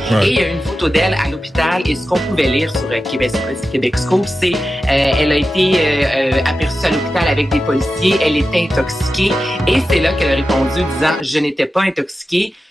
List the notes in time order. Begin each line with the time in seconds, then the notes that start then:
Already playing: C#3 A3 C#4 E4 F#4 A4 C#5
0.06 C2 A4 C#5 F#5, closed hi-hat
0.36 C#2 C#4 E4 G#4 C#5, kick, crash
0.65 C#4 E4 G#4 C#5, kick, snare, closed hi-hat
0.81 C#2, closed hi-hat
0.95 G#1 C#4 E4 G#4 C5 C#5 E5, snare, closed hi-hat
1.03 C#5
1.25 C#3, kick, closed hi-hat
1.55 E3 B3 E4 G4 B4, kick, closed hi-hat
1.62 G#4
1.70 snare
1.85 B1, kick, closed hi-hat
2.14 G1 D#4 G#4 B4 E5, snare, closed hi-hat
2.31 F#4 D#5
2.44 G#1 E4 G#4 B4 C#5 E5, kick, closed hi-hat
2.59 D#4 B4, closed hi-hat
2.75 A1 C#4 E4 A4 C#5, kick, closed hi-hat
3.05 C#4 E4 A4 E5, snare, closed hi-hat
3.19 A1
3.33 E2 C#4 E4 A4 C#5 E5, snare, closed hi-hat
3.63 A2, kick, closed hi-hat
3.93 B2 D#4 F#4 B4 D#5, kick, closed hi-hat
4.09 snare
4.23 F#1, closed hi-hat
4.53 B1 D#4 F#4 B4 D#5, snare, closed hi-hat
4.83 C2, kick, closed hi-hat
4.98 closed hi-hat
5.12 C#2 E4 G#4 C#5 E5 G#5, kick, closed hi-hat
5.42 E4 G#4 C#5 D#5, kick, snare, closed hi-hat
5.58 C#2, closed hi-hat
5.72 G#1 E4 G#4 C#5 E5, snare, closed hi-hat
6.02 C#3, kick, closed hi-hat
6.31 E2 E4 G#4 B4 E5 B5, kick, closed hi-hat
6.62 B1, kick, closed hi-hat
6.91 G1 E4 G#4 B4 E5, snare, closed hi-hat
7.20 G#1 G#4 B4 E5, kick, closed hi-hat
7.50 A1 E4 A4 C#5 E5 C#6, kick, closed hi-hat
7.81 E4 A4 C#5 E5, kick, closed hi-hat
7.96 A1, closed hi-hat
8.10 E2 E4 A4 C#5 E5, snare, closed hi-hat
8.40 A2, kick, closed hi-hat
8.70 B1 D#4 F#4 B4 D#5 B5, kick, closed hi-hat
8.85 A1
9.00 B1 D#3 B3 F#4, kick, closed hi-hat
9.15 B1
9.29 A1 D#3 B3 D#4 F#4 B4 C#5 D#5, snare
9.36 D#5
9.60 C2, mid tom
9.75 floor tom
9.89 C#2 C#3 G#3 C#4 E4 G#4 C#5 G#5, kick, crash
10.20 snare, ride
10.49 G#3 C#4 E4 G#4 C5 C#5, snare, ride
10.56 C#5
10.79 D#2, ride
11.09 G#3 C#4 E4 G#4 C#5, ride